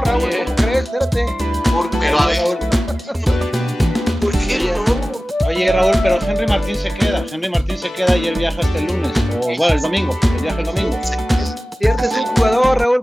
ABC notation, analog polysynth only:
X:1
M:4/4
L:1/8
Q:"Swing 16ths" 1/4=112
K:Em
V:1 name="Analog polysynth"
[DEGB]3 z2 [DEGB]2 [EFAB]- | [EFAB]2 z2 [DFGB] [DFGB]2 z | [DFGA]3 z2 [DFGA]2 z | [DEAB]3 z2 [DEAB]2 z |
[DFGA]3 z2 [DFGA]2 z | [DFAB]3 z2 [DFAB]2 z |]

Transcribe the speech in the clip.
Raúl, ¿cómo crees? Espérate. pero a ver, ¿por qué no? Oye, Raúl, pero Henry Martín se queda. Henry Martín se queda y él viaja hasta el lunes, o bueno, el domingo. El viaja el domingo. Pierdes un jugador, Raúl,